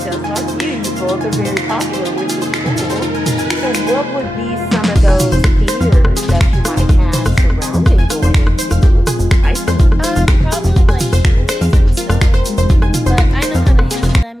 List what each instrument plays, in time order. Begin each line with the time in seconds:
Already playing: synth drone F2 C3, analog synth pad F2 C3 G#3 A#3, riser
0.00 shaker
0.11 soft synth lead D#4, synth pluck F4, closed hi-hat, shaker
0.24 synth pluck G#5, snare
0.36 synth pluck F4, closed hi-hat, open hi-hat, shaker
0.48 synth pluck C5, shaker
0.60 synth pluck F4, finger snap, snare, closed hi-hat, shaker
0.72 closed hi-hat
0.84 synth pluck C5, closed hi-hat, open hi-hat, shaker
0.96 synth pluck F5, shaker
1.08 soft synth lead D#4, synth pluck F4, closed hi-hat, shaker
1.21 synth pluck G#5
1.32 synth pluck F4, closed hi-hat, mid tom, open hi-hat, shaker
1.45 synth pluck C5, shaker
1.57 soft synth lead D#4, synth pluck F4, finger snap, snare, closed hi-hat, shaker
1.69 synth pluck G#5, snare
1.80 synth pluck F4, finger snap, closed hi-hat, open hi-hat, shaker
1.93 synth pluck C5, snare, shaker
2.05 soft synth lead D#4, synth pluck F4, closed hi-hat, shaker
2.18 synth pluck G#5
2.29 synth pluck F4, snare, closed hi-hat, open hi-hat, shaker
2.42 synth pluck C5, shaker
2.53 soft synth lead D#4, synth pluck F4, finger snap, snare, closed hi-hat, shaker
2.66 synth pluck G#5, snare, mid tom
2.77 synth pluck F4, snare, closed hi-hat, open hi-hat, shaker
2.84 snare, closed hi-hat
2.89 synth pluck C5, snare, closed hi-hat, shaker
2.96 snare, closed hi-hat
3.02 soft synth lead D#4, synth pluck F4, closed hi-hat, shaker
3.14 synth pluck G#5
3.26 soft synth lead D#4, synth pluck F4, mid tom, open hi-hat, shaker
3.39 synth pluck G#5, shaker
3.50 soft synth lead D#4, synth pluck F4, finger snap, snare, closed hi-hat, shaker
3.63 synth pluck G#5
3.74 soft synth lead D#4, synth pluck F4, finger snap, closed hi-hat, open hi-hat, shaker
3.87 synth pluck G#5, shaker
3.99 swell
4.71 snare
4.84 snare
4.96 analog synth bass F1, analog synth pad F3 G#3 C4, soft synth lead D#4, synth pluck F4 F5, kick, closed hi-hat, crash, shaker
5.08 analog synth bass F1, synth pluck G#5 G#6, cross-stick
5.19 synth pluck F4 F5, closed hi-hat, mid tom, open hi-hat, shaker
5.32 analog synth bass F1, synth pluck C5 C6, shaker
5.44 analog synth bass F1, synth pluck F4 F5, finger snap, kick, cross-stick, snare, closed hi-hat, shaker
5.56 analog synth bass F1, snare
5.68 synth pluck C5 C6, finger snap, cross-stick, closed hi-hat, open hi-hat, shaker
5.80 analog synth bass F2, synth pluck F5 F6, snare, shaker
5.92 analog synth bass F1, soft synth lead C4, synth pluck G4 G5, kick, closed hi-hat, shaker
6.05 analog synth bass F1, cross-stick
6.16 synth pluck G#4 G#5, snare, closed hi-hat, open hi-hat, shaker
6.23 snare, closed hi-hat
6.28 analog synth bass F1, cross-stick, snare, closed hi-hat, shaker
6.35 snare, closed hi-hat
6.41 synth pluck F4 F5, finger snap, kick, snare, shaker
6.53 analog synth bass F1, synth pluck G#5 G#6, snare, mid tom
6.65 soft synth lead D#4, synth pluck F4 F5, cross-stick, closed hi-hat, open hi-hat, shaker
6.77 analog synth bass F1, synth pluck C5 C6, snare, shaker
6.89 analog synth bass F1, synth pluck F4 F5, kick, cross-stick, closed hi-hat, shaker
7.02 analog synth bass F1
7.13 synth pluck C5 C6, mid tom, open hi-hat, shaker
7.25 analog synth bass F1, synth pluck F5 F6, cross-stick, shaker
7.37 analog synth bass F1, soft synth lead C4, synth pluck G4 G5, finger snap, kick, snare, closed hi-hat, shaker
7.50 analog synth bass F1, cross-stick
7.62 synth pluck G#4 G#5, closed hi-hat, open hi-hat, shaker
7.74 analog synth bass F2, shaker
7.86 analog synth bass F1, synth pluck F4 F5, kick, cross-stick, closed hi-hat, shaker
7.98 analog synth bass F1, synth pluck G#5 G#6, snare
8.10 soft synth lead D#4, synth pluck F4 F5, cross-stick, closed hi-hat, open hi-hat, shaker
8.22 analog synth bass F1, synth pluck C5 C6, shaker
8.34 analog synth bass F1, synth pluck F4 F5, finger snap, kick, snare, closed hi-hat, shaker
8.46 analog synth bass F1, cross-stick, closed hi-hat
8.58 synth pluck C5 C6, closed hi-hat, open hi-hat, shaker
8.71 analog synth bass F1, synth pluck F5 F6, cross-stick, shaker
8.82 analog synth bass F1, soft synth lead F4, synth pluck G4 G5, kick, closed hi-hat, shaker
8.95 analog synth bass F1
9.07 synth pluck G#4 G#5, cross-stick, closed hi-hat, mid tom, open hi-hat, shaker
9.19 analog synth bass F1, shaker
9.31 analog synth bass F1, synth pluck F4 F5, finger snap, kick, cross-stick, snare, closed hi-hat, shaker
9.43 analog synth bass F1, synth pluck G#5 G#6, snare
9.55 synth pluck F4 F5, closed hi-hat, open hi-hat, shaker
9.68 analog synth bass F2, synth pluck C5 C6, cross-stick, snare, shaker
9.79 analog synth bass F1, soft synth lead D#4, synth pluck F4 F5, kick, closed hi-hat, shaker
9.92 analog synth bass F1, cross-stick
10.03 synth pluck C5 C6, snare, closed hi-hat, open hi-hat, shaker
10.16 analog synth bass F1, synth pluck F5 F6, shaker
10.28 analog synth bass F1, synth pluck G4 G5, finger snap, kick, cross-stick, snare, closed hi-hat, shaker
10.40 analog synth bass F1, snare, mid tom
10.52 soft synth lead G4, synth pluck G#4 G#5, cross-stick, closed hi-hat, open hi-hat, shaker
10.64 analog synth bass F1, snare, shaker
10.76 analog synth bass F1, synth pluck F4 F5, kick, closed hi-hat, shaker
10.89 analog synth bass F1, synth pluck G#5 G#6, cross-stick
10.99 synth pluck F4 F5, mid tom, open hi-hat, shaker
11.13 analog synth bass F1, synth pluck C5 C6, cross-stick, shaker
11.25 analog synth bass F1, synth pluck F4 F5, soft synth lead G#4, finger snap, kick, snare, shaker
11.37 analog synth bass F1
11.49 synth pluck C5 C6, finger snap, cross-stick, closed hi-hat, open hi-hat, shaker
11.61 analog synth bass F2, synth pluck F5 F6, shaker
11.73 analog synth bass F1, synth pluck G4 G5, kick, cross-stick, closed hi-hat, shaker
11.85 analog synth bass F1, snare
11.97 synth pluck F4 F5, soft synth lead A#4, closed hi-hat, open hi-hat, shaker
12.10 analog synth bass F1, synth pluck F5 F6, cross-stick, shaker
12.21 analog synth bass F1, synth pluck F4 F5, finger snap, kick, snare, closed hi-hat, shaker
12.34 analog synth bass F1, synth pluck C5 C6, cross-stick, closed hi-hat
12.45 closed hi-hat, open hi-hat, shaker
12.58 analog synth bass F1, synth pluck C5 C6, shaker
12.70 analog synth pad G#3 A#3, soft synth lead D#4, synth pluck F4 F5, kick, closed hi-hat, shaker
12.82 analog synth bass F1, synth pluck G#5 G#6, cross-stick
12.94 synth pluck F4 F5, closed hi-hat, mid tom, open hi-hat, shaker
13.06 analog synth bass F1, synth pluck C5 C6, shaker
13.18 analog synth bass F1, synth pluck F4 F5, finger snap, kick, cross-stick, snare, closed hi-hat, shaker
13.29 analog synth bass F1, snare
13.42 synth pluck C5 C6, finger snap, cross-stick, closed hi-hat, open hi-hat, shaker
13.55 analog synth bass F2, synth pluck F5 F6, snare, shaker
13.66 analog synth bass F1, soft synth lead C4, synth pluck G4 G5, kick, closed hi-hat, shaker
13.79 analog synth bass F1, cross-stick
13.91 synth pluck G#4 G#5, snare, closed hi-hat, open hi-hat, shaker
13.96 snare, closed hi-hat
14.03 analog synth bass F1, cross-stick, snare, closed hi-hat, shaker
14.09 snare, closed hi-hat
14.14 analog synth bass F1, synth pluck F4 F5, finger snap, kick, snare, closed hi-hat, shaker